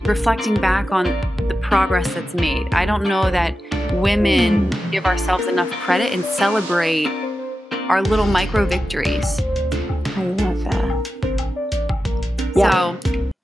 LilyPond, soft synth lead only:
\new Staff \with { instrumentName = "Soft synth lead" } { \time 4/4 \key d \minor \tempo 4 = 90 bes'8 r16 c''16 r16 d''16 d''16 r16 bes'16 r8 bes'16 c''16 r16 bes'16 r16 | a'16 r8 c''16 r8 d''16 d''16 c''8. r4 r16 | bes'8 r16 c''16 r16 d''16 c''16 r16 d''16 r8 c''16 c''16 r16 bes'16 r16 | a'16 r8 c''16 r8 d''16 d''16 c''8. r4 r16 |
bes'8 r16 c''16 r16 d''16 d''16 r16 bes'16 r8 bes'16 c''16 r16 bes'16 r16 | }